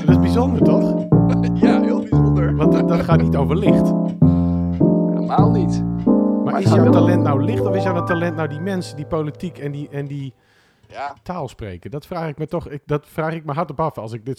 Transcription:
0.08 F2
0.60 F3 G3 A3 D4 D#4
1.12 A#1
1.62 G#3 A#3 C4 D4
2.12 D2
2.63 F3 G3 C4 D4 E4
3.11 E2
3.66 F3 G#3 C4 D4 E4
4.22 F2
4.80 F3 G3 A3 D4 D#4
5.38 A#1
6.06 G#3 A#3 C4 D4
6.65 A2
6.71 G3
6.78 B3
6.84 C4
6.90 D4
7.52 G4
7.60 B4
7.67 D5
7.77 G5
7.86 B5
7.97 D6
8.09 G6

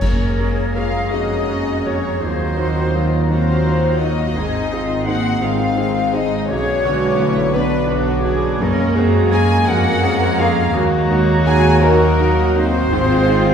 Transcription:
Already playing: C#4 C#5
0.01 F#2 G#3 A#3 C#4 G#4 A#4 A#5, concert bass drum, crash
0.39 A#3 C#4 G#4
0.75 A#3 C#4 F4 G#4 F5
1.12 F2 A#3 C#4 D#4 F#4 G#4 D#5
1.50 A#3 C#4 G#4
1.84 A#3 C#4 G#4 C#5
2.20 D#2 F#3 C4 D#4 F4 G#4 C5 A#5
2.57 F#3 A#3 D#4 F#4
2.92 F#3 A#3 D#4 F4
3.28 F#3 A#3 C4 D#4 F#4 C5 F5
3.65 F#3 A#3 D#4
4.00 F#3 A#3 D#4 D#5
4.35 G#1 G#2 D#3 C4 D#4 G#4 C6
4.72 C4 D#4 F4 G#4
5.05 A#3 C4 D#4 F#4 G#4 F#5
5.41 G#1 G#3 C4 D#4 F4 G#4 F5
5.76 C4 D#4 G#4
6.13 C4 D#4 G#4 D#5
6.48 B1 D3 F#3 B3 C#4 F#4 G#4 C#5 D6
6.85 D3 G#3 B3 F#4
7.19 D3 A3 B3 E4 F#4
7.54 B3 D4 F#4 B4 D6
7.90 B3 D4 F#4
8.25 B3 D4 F#4 G#4
8.61 F#2 G#3 A#3 C#4 G#4 A#4 A#5
8.96 A#3 C4 C#4 F#4 G#4
9.32 A#3 C#4 G#4 G#5
9.67 F2 A#3 C#4 F#4 G#4 A#4 F#5 A#5
10.03 A#3 C#4 G#4
10.38 A#3 C#4 F4 G#4 F5
10.73 D#2 F#3 G#3 F#4 A#5
11.11 A#3 D#4 F#4
11.46 A#3 D#4 F#4 G#4 G#5
11.82 F#3 A#3 D#4 F#4 A#4 A#5
12.20 A#3 D#4 F#4
12.55 A#3 C4 D#4 F#4 C5
12.91 G#1 G#2 G#3 C4 F4 G#4 C6
13.28 C4 D#4 G#4

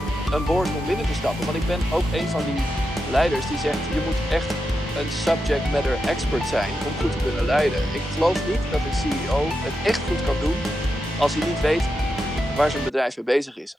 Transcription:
Already playing: B5
0.08 G1 G2 D3 G3 B3 D4, kick, open hi-hat
0.26 G1 G2 D3 G3 B3 D4 D6, kick, open hi-hat
0.46 G1 G2 D3 A5, kick, snare, open hi-hat
0.65 G1 G2 D3 G3 B3 D4 G5, snare, open hi-hat
0.84 G1 G2 D3 G3 B3 D4, open hi-hat
1.04 A1 A2 E3 A3 C4 E4, kick, open hi-hat
1.23 A1 A2 E3, open hi-hat
1.42 A1 A2 E3 A3 C4 E4, snare, open hi-hat
1.61 A1 A2 E3 A3 C4 E4, kick, open hi-hat
1.80 A1 A2 E3 A3 C4 E4, kick, open hi-hat
2.00 A1 A2 E3, kick, snare, open hi-hat
2.19 A1 A2 E3 A3 C4 E4 E5, snare
2.38 D2 A2 E3 A3 C4 E4, snare
2.57 E1 E2 B2 E3 G3 B3 E4 G5, kick, crash
2.78 E1, kick, crash
2.96 E1 E3 G3 B3 E4, snare, crash
3.15 D2 E3 G3 B3 E4, kick, crash
3.34 E1 E2 B2 E3 G3 B3 E4 A5, crash
3.45 snare
3.53 E1 E2 B2 E3 G5, crash
3.72 E1 E2 B2 E3 G3 B3 E4, snare, crash
3.92 G1 E3 G3 B3 E4 C5, kick, crash
4.11 A1 A2 E3 A3 C4 E4, kick, crash
4.31 E2, kick, crash
4.49 G1 A2 E3 A3 C4 E4, snare, crash
4.68 A2 E3 A3 C4 E4, kick, crash
4.87 A1 A2 E3 A3 C4 E4, crash
4.98 snare
5.07 A2 E3 A3, crash
5.26 A1 A2 E3 A3 C4 E4 E5, snare, crash
5.45 A2 E3 A3 C4 E4, kick, crash
5.64 E1 E2 B2 E3 G3 B3 E4 G5, kick, crash
5.85 E1, kick, crash
6.04 E1 E3 G3 B3 E4, snare, crash
6.23 D2 E3 G3 B3 E4, kick, crash
6.41 E1 E2 B2 E3 G3 B3 E4 A5, crash
6.60 E1 E2 B2 E3 G5, crash
6.80 F#1 E2 B2 E3 G3 B3 E4, snare, crash
7.00 G1 G2 D3 G3 B3 D4 B4, kick, crash
7.19 G1 G2 D3 G3 B3 D4, kick, crash
7.39 D2, kick, crash
7.57 E1 G2 D3 G3 B3 D4, snare, crash
7.77 G2 D3 G3 B3 D4, kick, crash
7.95 G1 G2 D3 G3 B3 D4, crash
8.14 G2 D3 G3, crash
8.35 G1 G2 D3 G3 B3 D4 D5, snare, crash
8.54 G2 D3 G3 B3 D4, kick, crash
8.72 E1 E2 B2 E3 G3 B3 E4 G5, kick, crash
8.77 E3
8.93 E1, kick, crash
9.11 E1 E3 G3 B3 E4, snare, crash
9.31 D2 E3 G3 B3 E4, kick, crash
9.49 E1 E2 B2 E3 G3 B3 E4 A5, crash
9.62 E5
9.68 E1 E2 B2 E3 G5, crash
9.86 E1 E2 B2 E3 G3 B3 E4, snare, crash
10.07 G1 E3 G3 B3 E4 C5, kick, crash
10.26 A1 A2 E3 A3 C4 E4, kick, crash
10.46 E2, kick, crash
10.64 G1 A2 E3 A3 C4 E4, snare, crash
10.83 A2 E3 A3 C4 E4, kick, crash
11.03 A1 A2 E3 A3 C4 E4, crash
11.21 A2 E3 A3, crash
11.41 A1 A2 E3 A3 C4 E4 E5, snare, crash
11.60 A2 E3 A3 C4 E4, kick, crash
11.79 E1 E2 B2 E3 G3 B3 E4 G5, kick, crash
11.83 E3
11.99 E1 G5, kick, crash
12.17 E1 E3 G3 B3 E4, snare, crash
12.37 D2 E3 G3 B3 E4 E5, kick, crash
12.55 E1 E2 B2 E3 G3 B3 E4 E5, crash
12.59 E3
12.75 E1 E2 B2 E3 D5, crash

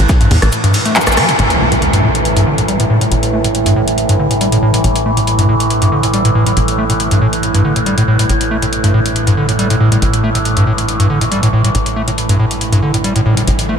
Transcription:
Already playing: A2 E3
0.09 kick, snare, closed hi-hat, shaker
0.21 G2, closed hi-hat
0.31 E2 A2, open hi-hat, ride
0.42 A1, cross-stick, closed hi-hat
0.52 closed hi-hat, shaker
0.64 G2, closed hi-hat
0.74 A2, open hi-hat, ride, shaker
0.85 A3, closed hi-hat
0.96 E3, snare, clap, closed hi-hat, shaker
1.01 snare, shaker
1.07 A1, cross-stick, snare, closed hi-hat, shaker
1.12 snare, shaker
1.17 G3, cross-stick, open hi-hat, ride, shaker
1.29 A2, closed hi-hat
1.39 A1 A2 E3, closed hi-hat, impact
1.50 closed hi-hat
1.61 A3
1.72 A2, closed hi-hat
1.82 closed hi-hat
1.93 G2, closed hi-hat
2.04 A2
2.15 closed hi-hat
2.25 closed hi-hat
2.37 G2, closed hi-hat
2.47 D3
2.58 A2, closed hi-hat
2.68 G3, closed hi-hat
2.80 A2, closed hi-hat
2.90 A2, shaker
3.01 A2, closed hi-hat
3.12 A1 A2, closed hi-hat
3.23 closed hi-hat
3.33 A3, shaker
3.44 A2, closed hi-hat
3.55 closed hi-hat
3.66 G2, closed hi-hat
3.76 A2
3.88 closed hi-hat
3.98 closed hi-hat, shaker
4.09 G2, closed hi-hat
4.19 D3, shaker
4.31 A2, closed hi-hat
4.41 G3, closed hi-hat
4.52 A2, closed hi-hat
4.63 A2, shaker
4.74 A2, closed hi-hat
4.84 A1 A2, closed hi-hat
4.96 closed hi-hat
5.06 A3, shaker
5.17 A2, closed hi-hat
5.27 closed hi-hat
5.39 G2, closed hi-hat
5.49 A2, shaker
5.60 closed hi-hat
5.70 closed hi-hat
5.82 G2, closed hi-hat
5.92 D3, shaker
6.03 A2, closed hi-hat
6.14 G3, closed hi-hat
6.25 A2, closed hi-hat
6.35 A2, shaker
6.46 A2, closed hi-hat
6.57 A1 A2, closed hi-hat, shaker
6.68 closed hi-hat
6.78 A3, shaker
6.90 A2, closed hi-hat
7.00 closed hi-hat
7.11 G2, closed hi-hat
7.22 A2, shaker
7.33 closed hi-hat
7.43 closed hi-hat, shaker
7.54 G2, closed hi-hat
7.65 D3, shaker
7.76 A2, closed hi-hat
7.86 G3, closed hi-hat, shaker
7.98 A2, closed hi-hat
8.08 A2, shaker
8.19 A2, closed hi-hat
8.29 A1 A2, closed hi-hat, shaker
8.41 closed hi-hat
8.51 A3, shaker
8.62 A2, closed hi-hat
8.73 closed hi-hat, shaker
8.84 G2, closed hi-hat
8.94 A2, shaker
9.06 closed hi-hat
9.16 closed hi-hat, shaker
9.27 G2, closed hi-hat
9.37 D3, shaker
9.49 A2, closed hi-hat
9.59 G3, closed hi-hat, shaker
9.70 A2, closed hi-hat
9.80 A2, shaker
9.92 A2, closed hi-hat
10.02 A1 A2, closed hi-hat
10.14 closed hi-hat
10.24 A3, shaker
10.35 A2, closed hi-hat
10.45 closed hi-hat, shaker
10.57 G2, closed hi-hat
10.67 A2, shaker
10.78 closed hi-hat
10.88 closed hi-hat, shaker
11.00 G2, closed hi-hat
11.10 D3, shaker
11.21 A2, closed hi-hat
11.31 G3, closed hi-hat, shaker
11.43 A2, closed hi-hat
11.53 A2, shaker
11.64 A2, closed hi-hat
11.75 A1 A2, closed hi-hat, riser, shaker
11.86 closed hi-hat
11.96 A3, shaker
12.08 A2, closed hi-hat
12.18 closed hi-hat, shaker
12.29 G2, closed hi-hat
12.39 A2, shaker
12.51 closed hi-hat
12.61 closed hi-hat, shaker
12.72 G2, closed hi-hat
12.83 D3, shaker
12.94 A2, closed hi-hat
13.04 G3, closed hi-hat, shaker
13.16 A2, closed hi-hat
13.26 A2, shaker
13.37 A2, closed hi-hat
13.47 A1 A2, closed hi-hat, shaker
13.59 closed hi-hat
13.69 A3, shaker

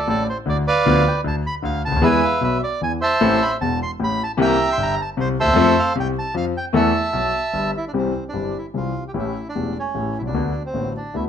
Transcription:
Already playing: A4
0.07 A1 A2 D5
0.29 C5
0.46 D2 D3 D5
0.67 B4 D5 F5
0.86 D2 D3 F3 B3 F4
1.08 G5
1.24 D2 D3 A5
1.47 B5
1.62 D2 D3 F5
1.85 C#2 A5
1.91 D2
1.96 D#2
2.02 E2 E3 G#3 B3 G#4 B4 E5 G#5
2.24 F5
2.41 B1 B2 E5
2.64 D5
2.81 E2 E3 G#5
3.01 C5 E5 A5
3.21 A1 A2 E3 A3 C4 A4
3.42 B5
3.61 E1 E2 A5
3.83 C6
3.99 A1 A2
4.04 B5
4.24 A5
4.37 C2 C3 E3 A#3 C4 G4
4.42 E5 G5 A#5
4.73 C6
4.77 G1 G2
4.83 A#5
5.02 A5
5.17 C2 C3 C5
5.40 D2 A4 C5 E5
5.47 D#2
5.52 E2 F3
5.56 F2 A3 C4 A4
5.79 F5
5.95 C2 C3
6.00 G5
6.19 A5
6.34 F2 F3 F5
6.57 G5
6.73 E2 E3 A3 B3 A4 E5 A5
7.13 B1 B2
7.53 G1 G2
7.77 E4
7.88 D4
7.93 C2 C3 E3 G3 C4 G4
7.98 C4
8.29 D4
8.33 G1 G2 E3 G3 C4 G4
8.58 E4
8.74 C2 C3 E3 G3 C4 F4 G4
9.08 G4
9.14 A1 A2 E3 A3 C#4 G4
9.19 E4
9.49 D4
9.55 E1 E2 E3 A3 C#4 G4
9.79 C#4
9.94 A1 A2 E3 A3 C#4 G4
10.18 B1 E4
10.25 C2 C#2 D4
10.34 D2 D3 A3 B3 F#4
10.66 C4
10.74 A1 A2 D3 A3 B3 F#4
10.97 D4
11.14 D2 D3 A3 B3 E4 F#4

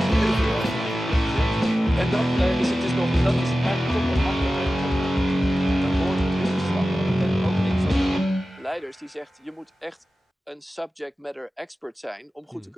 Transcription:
0.00 snare
0.10 A2 E3 A3, kick, crash
0.33 A2 E3 A3
0.38 kick
0.59 A2 E3 A3
0.64 snare, open hi-hat
0.85 A2 E3 A3
1.09 A2 E3 A3, kick, open hi-hat
1.37 A2 E3 A3, kick
1.51 snare
1.62 A2 E3 A3, snare, open hi-hat
1.86 E2 B2 E3, kick
2.12 E2 B2 E3, open hi-hat
2.37 E2 B2 E3, kick
2.61 E2 B2 E3, snare, open hi-hat
2.88 E2 B2 E3
3.13 E2 B2 E3, kick, snare
3.28 snare
3.38 E2 B2 E3
3.51 high tom
3.63 E2 B2 E3, mid tom
3.87 E2 B2 E3, floor tom
4.03 floor tom
4.14 F#2 C#3 F#3, kick, crash
4.41 kick, crash
4.54 crash
4.66 kick, crash
4.79 crash
4.91 kick, crash
5.04 crash
5.17 kick, crash
5.30 crash
5.42 kick, crash
5.56 crash
5.68 kick, crash
5.81 crash
5.93 kick, crash
6.07 crash
6.19 kick, crash
6.32 crash
6.44 snare
6.58 snare
6.69 high tom
6.82 high tom
6.94 high tom
7.08 mid tom
7.21 mid tom
7.33 mid tom
7.45 mid tom
7.58 mid tom
7.71 floor tom
7.84 floor tom
7.88 F#2 C#3, kick, snare, crash
7.93 F#3

